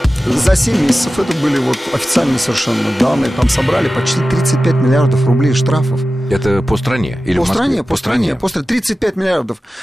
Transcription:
0.04 kick, ride
0.30 snare
0.46 kick, ride
0.73 snare
0.89 snare, ride
1.31 ride
1.56 ride
1.73 ride
2.15 snare, ride
2.57 ride
3.00 snare, ride
3.25 ride
3.42 C3 A3 G4, kick, crash

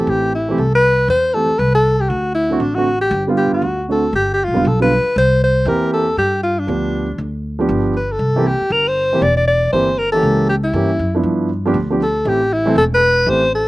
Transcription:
Already playing: E3 A3 C4 A4
0.00 G4
0.07 A1 G4
0.35 E4
0.49 E3 A3 C4 G4
0.58 C2 A4
0.75 B4
1.08 E2 C5
1.34 E3 A3 C4 G4 A4
1.50 muted upright bass stroke
1.59 C2 B4
1.74 A4
2.00 G4
2.09 D2 F#4
2.34 E4
2.50 D3 A3 C4 F#4
2.60 A1 D4
2.75 D3 A3 C4 F#4
3.01 G4
3.11 G1
3.27 D3 G3 B3 F4
3.37 G4
3.52 F#4, muted upright bass stroke
3.62 D2
3.89 D3 A3 C4 F#4 A4
4.13 G1 G4
4.33 G4
4.44 B1 F4
4.53 F1 D3 G3 B3 F4
4.65 B1 A4
4.80 D3 G3 B3 F4 B4
5.04 muted upright bass stroke
5.16 C2 C5
5.43 C5
5.65 E2 E3 A#3 C4 G4 A#4
5.93 A4
6.17 G2 G4
6.43 F4
6.59 D4
6.67 D2 F3 B3 D4 G4
7.18 D2
7.59 F3 B3 D4 G4
7.69 G1
7.97 B4
8.12 A4
8.19 C2
8.36 E3 A#3 C4 G4
8.46 G4
8.61 muted upright bass stroke
8.70 G1 A#4
8.88 C5
9.13 E3 A#3 C4 G4
9.21 E1 D5
9.37 D5
9.48 D5
9.72 G1 E3 A#3 C4 G4 C5
9.98 A#4
10.12 E3 A#3 C#4 G4 A4
10.23 C#2
10.49 G4
10.64 E4
10.73 G2 E3 A#3 C#4 G4
10.99 F#2
11.15 F3 B3 D4 E4
11.23 G2
11.65 F3 B3 D4 G4
11.74 D2
11.90 F3 B3 D4 G4
12.03 A4
12.25 A1 E3 A3 C4 G4
12.53 E4
12.66 E3 A3 C4 A4
12.76 E1 A4
12.94 B4
13.26 A1 E3 A3 C4 G4 C5
13.54 A4

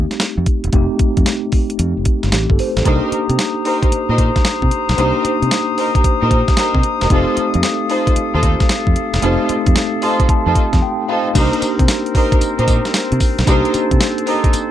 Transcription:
Already playing: A3 C4 D#4 G4
0.11 snare, closed hi-hat
0.20 snare, closed hi-hat
0.38 F2
0.46 kick, closed hi-hat
0.64 E1, closed hi-hat
0.73 F1 A3 C4 D#4 G4, kick, closed hi-hat
0.99 muted fingered electric bass stroke, kick, closed hi-hat
1.17 F2, kick, closed hi-hat
1.26 snare, closed hi-hat
1.52 kick, open hi-hat
1.70 closed hi-hat
1.79 F2, closed hi-hat
1.97 F1
2.05 kick, closed hi-hat
2.23 G1, snare, closed hi-hat
2.32 A1 G4, snare, closed hi-hat
2.50 G1 A4, kick
2.59 C5, open hi-hat
2.77 A1 A4, snare, closed hi-hat
2.85 C2 A#3 D4 D#4 G4 A#4 C5 A#5 D#6, kick, closed hi-hat
3.12 muted fingered electric bass stroke, closed hi-hat
3.29 C3, closed hi-hat
3.39 snare, closed hi-hat
3.65 D#4 G4 A#4 C5, open hi-hat
3.83 kick, closed hi-hat
3.92 muted fingered electric bass stroke, closed hi-hat
4.09 A#2 D#4 G4 A#4 C5
4.18 kick, closed hi-hat
4.36 kick, snare, closed hi-hat
4.45 snare, closed hi-hat
4.62 C3, kick
4.71 closed hi-hat
4.89 B1, snare, closed hi-hat
4.97 C2 A#3 D4 D#4 G4 A#4 C5, closed hi-hat
5.25 muted fingered electric bass stroke, closed hi-hat
5.42 C3, closed hi-hat
5.51 snare, closed hi-hat
5.78 D#4 G4 A#4 C5, open hi-hat
5.95 kick, closed hi-hat
6.04 muted fingered electric bass stroke, kick, closed hi-hat
6.21 A#2 D#4 G4 A#4 C5
6.31 kick, closed hi-hat
6.48 kick, snare, closed hi-hat
6.57 D#4 G4 A#4 C5, snare, closed hi-hat
6.75 C3, kick
6.83 closed hi-hat
7.01 E1 D#4 G4 A#4 C5, snare, closed hi-hat
7.10 F1 A3 C4 D#4 F4 G4 A4 C5 F5, kick, closed hi-hat
7.37 muted fingered electric bass stroke, closed hi-hat
7.54 F2, closed hi-hat
7.63 snare, closed hi-hat
7.89 D#4 F4 A4 C5, open hi-hat
8.07 kick, closed hi-hat
8.16 muted fingered electric bass stroke, closed hi-hat
8.34 D#2 D#4 F4 A4 C5
8.43 kick, closed hi-hat
8.60 kick, snare, closed hi-hat
8.69 snare, closed hi-hat
8.87 F2, kick
8.96 closed hi-hat
9.13 E1, snare, closed hi-hat
9.22 F1 A3 C4 D#4 F4 G4 A4 C5, closed hi-hat
9.49 muted fingered electric bass stroke, closed hi-hat
9.66 F2, kick, closed hi-hat
9.76 snare, closed hi-hat
10.02 D#4 F4 A4 C5 C6, open hi-hat
10.20 kick, closed hi-hat
10.29 A5, kick, closed hi-hat
10.46 F2 D#4 F4 A4 C5
10.55 kick, closed hi-hat
10.73 F2, kick, snare, closed hi-hat
10.82 G5
11.08 D#4 F4 A4 C5 F5
11.34 C2 A#3 C4 D4 D#4 G4 A#4 C5, kick, closed hi-hat, crash, tambourine
11.53 closed hi-hat
11.62 muted fingered electric bass stroke, closed hi-hat, tambourine
11.79 C3, kick, closed hi-hat
11.88 snare, closed hi-hat, tambourine
12.06 closed hi-hat
12.14 D#4 G4 A#4 C5, kick, open hi-hat
12.32 kick, closed hi-hat
12.41 muted fingered electric bass stroke, closed hi-hat, tambourine
12.58 A#2 D#4 G4 A#4 C5, closed hi-hat
12.68 kick, closed hi-hat, tambourine
12.85 snare, closed hi-hat
12.94 snare, closed hi-hat, tambourine
13.12 C3, closed hi-hat
13.20 kick, open hi-hat, tambourine
13.38 B1, snare, closed hi-hat
13.46 C2 A#3 D4 D#4 G4 A4 A#4 C5, kick, closed hi-hat, tambourine
13.65 closed hi-hat
13.74 muted fingered electric bass stroke, closed hi-hat, tambourine
13.91 C3, kick, closed hi-hat
14.00 snare, closed hi-hat, tambourine
14.18 closed hi-hat
14.26 D#4 G4 A#4 C5, open hi-hat
14.44 kick, closed hi-hat
14.53 muted fingered electric bass stroke, closed hi-hat, tambourine

